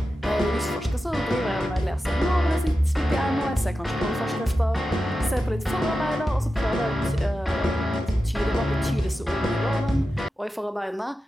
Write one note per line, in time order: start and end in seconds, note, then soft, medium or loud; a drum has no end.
0.00 0.14 D2 medium
0.23 0.34 D2 medium
0.23 0.38 G3 medium
0.23 0.39 D4 medium
0.23 0.39 F4 medium
0.23 0.39 B4 medium
0.23 snare soft
0.23 closed hi-hat medium
0.39 0.70 D2 medium
0.39 0.73 G3 medium
0.39 0.74 D4 medium
0.39 0.74 F4 medium
0.39 0.74 B4 medium
0.39 snare loud
0.39 closed hi-hat medium
0.69 snare soft
0.69 closed hi-hat medium
0.84 1.04 G1 medium
0.84 kick loud
0.84 snare soft
0.84 closed hi-hat medium
1.14 1.24 G1 medium
1.14 1.29 G3 medium
1.14 1.29 D4 medium
1.14 1.30 F4 medium
1.14 1.30 B4 medium
1.14 snare soft
1.14 closed hi-hat medium
1.30 1.50 B1 medium
1.30 1.64 G3 medium
1.30 1.64 D4 medium
1.30 1.64 F4 medium
1.30 1.65 B4 medium
1.30 snare loud
1.30 closed hi-hat medium
1.60 1.71 B1 medium
1.60 snare soft
1.60 closed hi-hat medium
1.76 1.95 D2 medium
1.76 kick loud
1.76 snare soft
1.76 closed hi-hat medium
2.05 2.15 D2 medium
2.05 2.21 G3 medium
2.05 2.21 D4 medium
2.05 2.21 F4 medium
2.05 2.21 B4 medium
2.05 snare soft
2.05 closed hi-hat medium
2.21 2.67 D2 medium
2.21 2.55 G3 medium
2.21 2.55 D4 medium
2.21 2.55 F4 medium
2.21 2.55 B4 medium
2.21 snare loud
2.21 closed hi-hat medium
2.51 snare soft
2.51 closed hi-hat medium
2.67 2.86 D2 medium
2.67 kick loud
2.67 snare soft
2.67 closed hi-hat medium
2.96 3.07 D2 medium
2.96 3.10 D3 medium
2.96 3.10 A3 medium
2.96 3.10 C4 medium
2.96 3.11 F#4 medium
2.96 snare soft
2.96 closed hi-hat medium
3.11 3.32 F#2 medium
3.11 3.45 D3 medium
3.11 3.45 A3 medium
3.11 3.45 C4 medium
3.11 3.45 F#4 medium
3.11 snare medium
3.11 closed hi-hat medium
3.41 3.52 F#2 medium
3.41 snare soft
3.41 closed hi-hat medium
3.56 3.76 A2 medium
3.56 kick loud
3.56 snare soft
3.56 closed hi-hat medium
3.85 3.96 A2 medium
3.85 3.99 D3 medium
3.85 3.99 A3 medium
3.85 4.00 C4 medium
3.85 4.00 F#4 medium
3.85 snare soft
3.85 closed hi-hat medium
4.00 4.32 A2 medium
4.00 4.34 D3 medium
4.00 4.35 A3 medium
4.00 4.35 C4 medium
4.00 4.35 F#4 medium
4.00 snare loud
4.00 closed hi-hat medium
4.31 snare soft
4.31 closed hi-hat medium
4.46 4.66 D2 medium
4.46 kick loud
4.46 snare soft
4.46 closed hi-hat medium
4.75 4.86 D2 medium
4.75 4.89 D3 medium
4.75 4.89 A3 medium
4.75 4.90 C4 medium
4.75 4.90 F#4 medium
4.75 snare soft
4.75 closed hi-hat medium
4.90 5.10 F#2 medium
4.90 5.25 D3 medium
4.90 5.25 A3 medium
4.90 5.25 C4 medium
4.90 5.25 F#4 medium
4.90 snare loud
4.90 closed hi-hat medium
5.20 5.31 F#2 medium
5.20 kick medium
5.20 snare soft
5.20 closed hi-hat medium
5.37 5.56 A2 medium
5.37 kick loud
5.37 snare soft
5.37 closed hi-hat medium
5.66 5.76 A2 medium
5.66 5.80 D3 medium
5.66 5.80 A3 medium
5.66 5.81 C4 medium
5.66 5.81 F#4 medium
5.66 snare soft
5.66 closed hi-hat medium
5.81 6.12 G1 medium
5.81 6.15 D3 medium
5.81 6.16 A3 medium
5.81 6.16 C4 medium
5.81 6.16 F#4 medium
5.81 snare loud
5.81 closed hi-hat medium
6.11 snare soft
6.11 closed hi-hat medium
6.27 6.47 A1 medium
6.27 kick loud
6.27 snare soft
6.27 closed hi-hat medium
6.56 6.67 A1 medium
6.56 6.70 A2 medium
6.56 6.71 G3 medium
6.56 6.71 C#4 medium
6.56 6.72 E4 medium
6.56 snare soft
6.56 closed hi-hat medium
6.72 6.91 C#2 medium
6.72 7.06 A2 medium
6.72 7.06 G3 medium
6.72 7.06 C#4 medium
6.72 7.06 E4 medium
6.72 snare loud
6.72 closed hi-hat medium
7.02 7.12 C#2 medium
7.02 snare soft
7.02 closed hi-hat medium
7.18 7.37 E2 medium
7.18 kick loud
7.18 snare soft
7.18 closed hi-hat medium
7.46 7.57 E2 medium
7.46 7.61 A2 medium
7.46 7.61 G3 medium
7.46 7.62 C#4 medium
7.46 7.62 E4 medium
7.46 snare soft
7.46 closed hi-hat medium
7.62 7.93 E2 medium
7.62 7.96 A2 medium
7.62 7.96 G3 medium
7.62 7.97 C#4 medium
7.62 7.97 E4 medium
7.62 snare loud
7.62 closed hi-hat medium
7.93 snare soft
7.93 closed hi-hat medium
8.08 8.28 A1 medium
8.08 kick loud
8.08 snare soft
8.08 closed hi-hat medium
8.35 8.47 A1 medium
8.35 8.51 A2 medium
8.35 8.51 G3 medium
8.35 8.52 C#4 medium
8.35 8.52 E4 medium
8.35 snare soft
8.35 closed hi-hat medium
8.52 8.72 C#2 medium
8.52 8.86 A2 medium
8.52 8.86 G3 medium
8.52 8.87 C#4 medium
8.52 8.87 E4 medium
8.52 snare loud
8.52 closed hi-hat medium
8.82 8.92 C#2 medium
8.82 snare soft
8.82 closed hi-hat medium
8.99 9.18 E2 medium
8.99 kick medium
8.99 snare soft
8.99 closed hi-hat medium
9.27 9.38 E2 medium
9.27 9.42 A2 medium
9.27 9.42 G3 medium
9.27 9.43 C#4 medium
9.27 9.43 E4 medium
9.27 snare soft
9.27 closed hi-hat medium
9.43 9.90 A1 medium
9.43 9.77 A2 medium
9.43 9.77 G3 medium
9.43 9.77 C#4 medium
9.43 9.77 E4 medium
9.43 snare loud
9.43 closed hi-hat medium
9.73 snare soft
9.73 closed hi-hat medium
9.89 10.08 G1 medium
9.89 kick loud
9.89 snare soft
9.89 closed hi-hat medium
10.17 10.28 G1 medium
10.17 10.28 G3 medium
10.17 10.28 D4 medium
10.17 10.28 F4 medium
10.17 10.28 B4 medium
10.17 snare soft
10.17 closed hi-hat medium